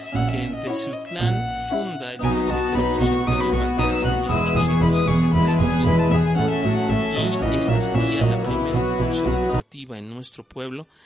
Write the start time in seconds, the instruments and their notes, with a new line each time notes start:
Already playing: harpsichord C#4 E4 F#4
0.03 violin E5
0.12 harpsichord C#4 E4 F#4, violin F#5
0.16 double bass section A#1, cello section A#2, harpsichord A#2
0.28 violin E5
0.55 violin D#5
0.67 viola section C#4, violin section E4 F#4, violin C#5
0.93 violin D#5
1.07 violin E5
1.19 double bass section A#1, cello section A#2, harpsichord A#2, violin F#5
1.71 viola section C#4, violin section E4 F#4
2.19 double bass section B1, cello section B2, viola section F#3, harpsichord B3 D#4 F#4, violin section B4, violin G#5
2.24 harpsichord B2, violin section D#4
2.49 double bass section B1, cello section B2, harpsichord B2, viola section B3, violin section F#4, violin A5
2.75 double bass section B1, cello section B2, harpsichord B2, viola section F#3, violin section D#4 B4, violin B5
3.00 double bass section B1, cello section B2, harpsichord B2, viola section B3, violin section F#4, violin C#6
3.27 double bass section B1, cello section B2, harpsichord B2, viola section F#3, violin section D#4 B4, violin D#6
3.40 violin B5
3.52 double bass section B1, harpsichord B2, cello section B2, viola section B3, violin section F#4, violin C#6
3.78 double bass section B1, harpsichord B2, cello section B2, viola section F#3, violin section D#4 B4, violin D#6
3.93 violin E6
4.04 double bass section B1, harpsichord B2, cello section B2, viola section B3, violin section F#4, violin F#6
4.26 double bass section E1, harpsichord B3 E4 G#4, violin section E4 B4
4.30 harpsichord E2, cello section E2, viola section G#3, violin E6
4.55 double bass section E1, harpsichord E2, cello section E2, viola section B3, violin section G#4, violin D#6
4.69 violin C#6
4.81 double bass section E1, harpsichord E2, cello section E2, viola section G#3, violin section E4 B4, violin B5
4.95 violin D#6
5.07 double bass section E1, harpsichord E2, cello section E2, viola section B3, violin section G#4, violin C#6
5.33 double bass section E1, cello section E2, harpsichord E2, viola section G#3, violin section E4 B4, violin B5
5.48 violin A5
5.59 double bass section E1, cello section E2, harpsichord E2, viola section B3, violin section G#4, violin G#5
5.85 double bass section E1, cello section E2, harpsichord E2, viola section G#3, violin section E4 B4, violin B5
5.99 violin A5
6.11 double bass section E1, cello section E2, harpsichord E2, viola section B3, violin section G#4, violin E5
6.25 violin G#5
6.35 double bass section A1, cello section A2, harpsichord A2 C#4 F#4, viola section A3, violin section C#4 A4, violin F#5
6.50 violin E5
6.63 double bass section A1, harpsichord A2, cello section A2, viola section F#3, violin section A3 F#4
6.77 violin F#5
6.89 double bass section A1, harpsichord A2, cello section A2, viola section A3, violin section C#4 A4, violin E5
7.15 double bass section A1, harpsichord A2, cello section A2, viola section F#3, violin section A3 F#4, violin D#5
7.30 violin C#5
7.39 double bass section A#1, harpsichord A#2 C#4 F#4, cello section A#2, viola section E3, violin section C#4 E4, violin D#5
7.68 double bass section A#1, harpsichord A#2, cello section A#2, viola section F#3, violin section A#3 F#4, violin E5
7.82 violin F#5
7.94 double bass section A#1, harpsichord A#2, cello section A#2, viola section E3, violin section C#4 E4, violin E5
8.20 double bass section A#1, cello section A#2, harpsichord A#2, viola section F#3, violin section A#3 F#4, violin D#5
8.34 violin C#5
8.44 double bass section B1, harpsichord B2 E4 F#4, cello section B2, viola section E3, violin section E4, violin B4
8.73 double bass section B1, cello section B2, harpsichord B2, viola section F#3, violin section F#4
8.99 double bass section B1, cello section B2, harpsichord B2, viola section E3, violin section E4
9.25 double bass section B1, cello section B2, harpsichord B2, viola section F#3, violin section F#4
9.49 double bass section B1, cello section B2, harpsichord B2 D#4 F#4, viola section D#3, violin section D#4 B4